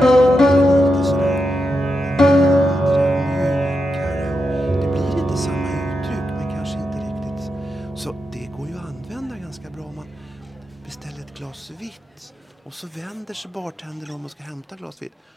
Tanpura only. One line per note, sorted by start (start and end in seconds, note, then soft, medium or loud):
0.00 4.03 C#2 medium
0.00 0.46 F#2 medium
0.00 1.08 C#3 medium
0.47 2.18 F#2 medium
1.08 1.70 C#3 medium
1.70 2.81 C#3 medium
2.18 4.66 F#2 medium
2.81 3.42 C#3 medium
3.42 5.29 C#3 medium
4.03 11.18 C#2 medium
4.67 11.82 F#2 medium
5.29 12.44 C#3 medium